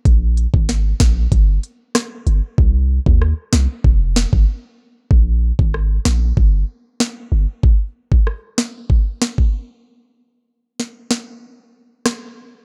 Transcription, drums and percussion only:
0.05 kick, closed hi-hat
0.37 closed hi-hat
0.54 kick
0.69 snare, closed hi-hat
1.00 kick, snare, closed hi-hat
1.32 kick, closed hi-hat
1.63 closed hi-hat
1.95 cross-stick, snare, closed hi-hat
2.27 closed hi-hat
2.58 kick
3.06 kick
3.22 cross-stick
3.53 snare
3.84 kick
4.16 snare
4.33 kick
5.11 kick
5.59 kick
5.74 cross-stick
6.05 snare
6.37 kick
7.00 snare
7.63 kick
8.12 kick
8.27 cross-stick
8.58 snare
8.90 kick
9.22 snare
9.38 kick
10.80 snare
11.11 snare
12.06 cross-stick, snare

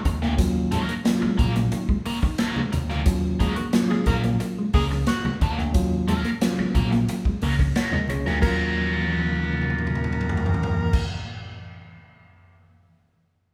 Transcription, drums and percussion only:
0.05 kick, closed hi-hat, low conga
0.22 snare
0.38 kick, closed hi-hat
0.72 closed hi-hat, muted conga, high conga
0.89 closed hi-hat, high conga
1.05 snare, closed hi-hat, high conga
1.39 kick, closed hi-hat, muted conga, high conga, low conga
1.56 snare, closed hi-hat
1.72 closed hi-hat, muted conga
1.89 kick
2.06 open hi-hat, muted conga
2.23 kick, snare, high conga
2.38 snare, closed hi-hat
2.56 high conga, low conga
2.73 closed hi-hat, muted conga, low conga
2.89 snare
3.06 kick, closed hi-hat
3.40 kick, closed hi-hat, muted conga, high conga
3.56 closed hi-hat, high conga
3.73 snare, closed hi-hat, muted conga, high conga
4.06 kick, closed hi-hat, high conga, low conga
4.24 snare, closed hi-hat
4.40 closed hi-hat
4.73 kick, open hi-hat, muted conga
4.91 snare, high conga
5.07 snare, closed hi-hat, muted conga
5.25 high conga, low conga
5.41 kick, closed hi-hat, low conga
5.58 snare
5.74 kick, closed hi-hat
6.08 closed hi-hat, high conga
6.24 closed hi-hat, high conga
6.41 snare, closed hi-hat, high conga
6.75 kick, closed hi-hat, muted conga, high conga, low conga
6.92 snare, closed hi-hat
7.08 closed hi-hat, muted conga
7.25 kick
7.42 open hi-hat, muted conga
7.59 kick, snare, high conga
7.75 snare, closed hi-hat, muted conga
7.92 high conga, low conga
8.08 closed hi-hat, low conga
8.26 snare
8.41 kick, crash, high conga
8.76 high tom
8.84 high tom
8.92 high tom
9.01 high tom
9.10 high tom
9.18 high tom
9.27 mid tom
9.36 mid tom
9.44 mid tom
9.53 mid tom
9.62 mid tom
9.70 mid tom
9.78 mid tom
9.87 mid tom
9.95 mid tom
10.04 mid tom
10.13 mid tom
10.21 mid tom
10.29 floor tom
10.37 floor tom
10.46 floor tom
10.54 floor tom
10.63 floor tom
10.93 kick, crash

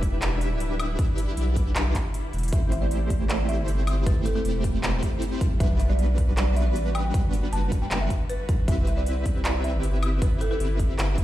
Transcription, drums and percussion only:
0.03 kick, closed hi-hat
0.22 clap, closed hi-hat
0.41 closed hi-hat
0.60 closed hi-hat
0.80 closed hi-hat, high woodblock
0.99 kick, closed hi-hat
1.18 closed hi-hat
1.37 closed hi-hat
1.56 kick, closed hi-hat
1.76 clap, closed hi-hat
1.95 kick, clap, closed hi-hat
2.14 closed hi-hat
2.33 closed hi-hat
2.38 closed hi-hat
2.43 closed hi-hat
2.48 closed hi-hat
2.53 kick, closed hi-hat
2.72 closed hi-hat
2.91 closed hi-hat
3.10 kick, closed hi-hat
3.29 clap, closed hi-hat
3.49 closed hi-hat
3.68 closed hi-hat
3.87 closed hi-hat, high woodblock
4.06 kick, closed hi-hat
4.26 closed hi-hat
4.45 closed hi-hat
4.64 kick, closed hi-hat
4.83 clap, closed hi-hat
5.03 kick, closed hi-hat
5.22 closed hi-hat
5.41 kick, closed hi-hat
5.60 kick, closed hi-hat
5.80 closed hi-hat
5.99 closed hi-hat
6.18 kick, closed hi-hat
6.37 clap, closed hi-hat
6.56 closed hi-hat
6.76 closed hi-hat
6.95 closed hi-hat, high woodblock
7.14 kick, closed hi-hat
7.33 closed hi-hat
7.53 closed hi-hat
7.72 kick, closed hi-hat
7.91 clap, closed hi-hat
8.10 kick, closed hi-hat
8.29 closed hi-hat
8.49 kick, closed hi-hat
8.68 kick, closed hi-hat
8.87 closed hi-hat
9.06 closed hi-hat
9.26 kick, closed hi-hat
9.45 clap, closed hi-hat
9.64 closed hi-hat
9.83 closed hi-hat
10.03 closed hi-hat, high woodblock
10.22 kick, closed hi-hat
10.41 closed hi-hat
10.60 closed hi-hat
10.79 kick, closed hi-hat
10.99 clap, closed hi-hat
11.18 kick, closed hi-hat

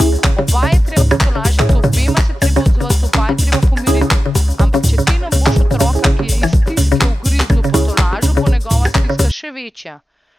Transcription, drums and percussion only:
0.00 open hi-hat, percussion blips, shaker
0.15 shaker
0.24 kick, clap, shaker
0.38 percussion blips
0.48 open hi-hat, shaker
0.63 shaker
0.72 kick, percussion blips, shaker
0.87 shaker
0.97 mid tom, open hi-hat, shaker
1.11 percussion blips, shaker
1.21 kick, clap, shaker
1.45 open hi-hat, percussion blips, shaker
1.59 clap, mid tom, shaker
1.69 kick, shaker
1.83 mid tom, percussion blips, shaker
1.93 open hi-hat, shaker
2.08 shaker
2.17 kick, clap, percussion blips, shaker
2.42 open hi-hat, percussion blips, shaker
2.56 percussion blips, shaker
2.66 kick, shaker
2.81 shaker
2.90 open hi-hat, percussion blips, shaker
3.05 shaker
3.14 kick, clap, shaker
3.29 percussion blips
3.38 open hi-hat, shaker
3.53 clap, shaker
3.62 kick, percussion blips, shaker
3.77 percussion blips, shaker
3.87 open hi-hat, shaker
4.01 percussion blips, shaker
4.11 kick, clap, shaker
4.35 open hi-hat, percussion blips, shaker
4.50 shaker
4.59 kick, shaker
4.74 percussion blips, shaker
4.84 mid tom, open hi-hat, shaker
4.98 shaker
5.08 kick, clap, percussion blips, shaker
5.32 open hi-hat, shaker
5.46 clap, mid tom, percussion blips, shaker
5.56 kick, shaker
5.71 mid tom, shaker
5.80 open hi-hat, percussion blips, shaker
5.95 shaker
6.04 kick, clap, shaker
6.19 percussion blips
6.29 open hi-hat, shaker
6.43 percussion blips, shaker
6.53 kick, shaker
6.67 percussion blips, shaker
6.77 open hi-hat, shaker
6.91 shaker
7.01 kick, clap, percussion blips, shaker
7.25 open hi-hat, shaker
7.39 clap, percussion blips, shaker
7.50 kick, percussion blips, shaker
7.64 shaker
7.74 open hi-hat, percussion blips, shaker
7.89 shaker
7.98 kick, clap, shaker
8.13 percussion blips
8.22 open hi-hat, shaker
8.37 shaker
8.46 kick, percussion blips, shaker
8.60 shaker
8.71 mid tom, open hi-hat, shaker
8.85 percussion blips, shaker
8.95 kick, clap, shaker
9.19 open hi-hat, percussion blips, shaker

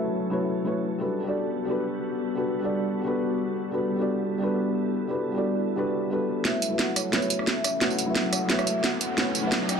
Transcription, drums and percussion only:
6.45 snare, closed hi-hat
6.62 closed hi-hat, tambourine
6.79 snare, closed hi-hat
6.96 cross-stick, closed hi-hat, tambourine
7.13 snare, closed hi-hat
7.22 tambourine
7.30 closed hi-hat, tambourine
7.39 cross-stick
7.47 snare, closed hi-hat
7.64 cross-stick, closed hi-hat, tambourine
7.81 snare, closed hi-hat
7.90 tambourine
7.99 closed hi-hat, tambourine
8.16 snare, closed hi-hat
8.33 cross-stick, closed hi-hat, tambourine
8.50 snare, closed hi-hat
8.59 cross-stick, tambourine
8.67 closed hi-hat, tambourine
8.84 snare, closed hi-hat
9.01 closed hi-hat, tambourine
9.18 snare, closed hi-hat
9.35 closed hi-hat, tambourine
9.52 snare, closed hi-hat
9.69 cross-stick, closed hi-hat, tambourine

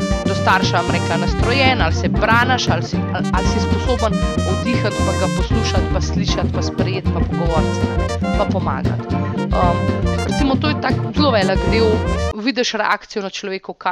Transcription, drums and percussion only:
0.11 kick, ride bell, claves, shekere
0.25 snare, shekere
0.35 snare, ride bell, low conga, shekere
0.50 high conga
0.62 snare, ride bell, high conga, claves, shekere
0.76 snare, ride bell, shekere
0.88 ride bell, high conga, shekere
1.03 claves
1.14 ride bell, shekere
1.28 kick, high conga, shekere
1.39 kick, ride bell, low conga, claves, shekere
1.55 snare
1.65 snare, ride bell, high conga, shekere
1.79 kick, snare, ride bell, shekere
1.90 snare, ride bell, claves, shekere
2.05 high conga
2.16 kick, snare, ride bell, claves, shekere
2.31 snare, low conga, shekere
2.42 ride bell, low conga, shekere
2.67 snare, ride bell, high conga, claves, shekere
2.82 snare, ride bell, shekere
2.93 ride bell, high conga, shekere
3.08 claves
3.19 ride bell, shekere
3.33 kick, ride bell, high conga, shekere
3.45 kick, snare, ride bell, low conga, claves, shekere
3.60 high conga
3.71 snare, ride bell, high conga, shekere
3.85 kick, shekere
3.97 ride bell, claves, shekere
4.11 high conga
4.22 kick, ride bell, claves, shekere
4.37 snare, shekere
4.47 ride bell, low conga, shekere
4.62 high conga
4.73 snare, ride bell, high conga, claves, shekere
4.88 ride bell, shekere
4.99 ride bell, high conga, shekere
5.13 claves
5.25 ride bell, shekere
5.39 kick, snare, shekere
5.50 kick, ride bell, low conga, claves, shekere
5.66 snare
5.76 kick, snare, ride bell, high conga, shekere
5.90 kick, snare, ride bell, shekere
6.02 ride bell, claves, shekere
6.16 high conga
6.28 kick, snare, open hi-hat, claves, shekere
6.42 snare, low conga, shekere
6.53 snare, ride bell, low conga, shekere
6.78 snare, ride bell, high conga, claves, shekere
6.94 ride bell, shekere
7.04 ride bell, high conga, shekere
7.20 kick, snare, claves
7.31 ride bell, shekere
7.45 kick, ride bell, shekere
7.56 kick, snare, ride bell, low conga, claves, shekere
7.72 snare
7.81 snare, ride bell, high conga, shekere
7.97 kick, snare, shekere
8.08 snare, ride bell, claves, shekere
8.21 high conga
8.33 kick, snare, ride bell, claves, shekere
8.49 snare, shekere
8.59 ride bell, low conga, shekere
8.73 high conga
8.85 snare, ride bell, high conga, claves, shekere
8.99 ride bell, shekere
9.10 ride bell, high conga, shekere
9.25 claves
9.35 ride bell, shekere
9.51 kick, high conga, shekere
9.61 kick, ride bell, low conga, claves, shekere
9.77 high conga
9.88 snare, ride bell, high conga, shekere
10.02 kick, snare, ride bell, shekere
10.13 ride bell, claves, shekere
10.28 high conga
10.39 kick, ride bell, claves, shekere
10.54 snare, shekere
10.64 ride bell, low conga, shekere
10.89 snare, ride bell, high conga, claves, shekere
11.03 ride bell, shekere
11.15 ride bell, high conga, shekere
11.31 claves
11.41 snare, ride bell, shekere
11.55 kick, ride bell, shekere
11.65 kick, snare, ride bell, low conga, claves
11.70 shekere
11.82 high conga
11.92 snare, ride bell, high conga, shekere
12.07 kick, shekere
12.18 ride bell, claves, shekere

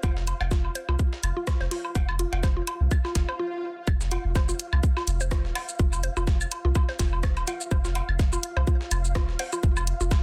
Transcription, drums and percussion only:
0.03 kick, cowbell, low woodblock, shaker
0.17 snare
0.27 closed hi-hat, low woodblock, shaker
0.41 cowbell, high woodblock
0.51 kick, snare, shaker
0.65 low woodblock
0.75 closed hi-hat, shaker
0.89 low woodblock
0.99 kick, shaker
1.13 snare
1.23 closed hi-hat, high woodblock, low woodblock, shaker
1.47 kick, cross-stick, snare, low woodblock, shaker
1.61 snare
1.71 snare, closed hi-hat, open hi-hat
1.85 low woodblock
1.95 kick, cowbell, shaker
2.09 high woodblock, low woodblock
2.19 closed hi-hat, shaker
2.33 closed hi-hat, cowbell
2.43 kick, snare, low woodblock, shaker
2.67 closed hi-hat, low woodblock, shaker
2.91 kick, high woodblock, shaker
3.05 snare, low woodblock
3.15 kick, snare, closed hi-hat, shaker
3.29 low woodblock
3.87 kick, high woodblock, shaker
4.01 snare, shaker
4.11 closed hi-hat, cowbell, low woodblock, shaker
4.35 kick, snare, low woodblock, shaker
4.49 shaker
4.59 closed hi-hat, shaker
4.73 high woodblock, low woodblock
4.83 kick, shaker
4.97 snare, low woodblock
5.07 closed hi-hat, shaker
5.21 shaker
5.31 kick, cross-stick, snare, low woodblock, shaker
5.45 snare
5.55 snare, closed hi-hat, open hi-hat, cowbell, high woodblock, low woodblock
5.69 shaker
5.79 kick, shaker
5.93 low woodblock, shaker
6.03 closed hi-hat, shaker
6.17 low woodblock, shaker
6.27 kick, snare, shaker
6.41 high woodblock, shaker
6.51 closed hi-hat, low woodblock, shaker
6.75 kick, low woodblock, shaker
6.89 snare
6.99 kick, snare, closed hi-hat, shaker
7.13 low woodblock
7.23 kick, cross-stick, snare, high woodblock, shaker
7.37 closed hi-hat, low woodblock
7.47 closed hi-hat, cowbell, shaker
7.61 shaker
7.71 kick, low woodblock, shaker
7.85 snare, shaker
7.95 closed hi-hat, cowbell, low woodblock, shaker
8.09 high woodblock
8.19 kick, snare, shaker
8.33 low woodblock, shaker
8.43 closed hi-hat, shaker
8.57 low woodblock
8.67 kick, shaker
8.81 snare
8.91 closed hi-hat, high woodblock, low woodblock, shaker
9.05 shaker
9.15 kick, cross-stick, snare, low woodblock, shaker
9.29 snare
9.39 snare, closed hi-hat, open hi-hat, cowbell
9.53 low woodblock, shaker
9.63 kick, shaker
9.77 high woodblock, low woodblock, shaker
9.87 closed hi-hat, shaker
10.01 shaker
10.11 kick, snare, low woodblock, shaker

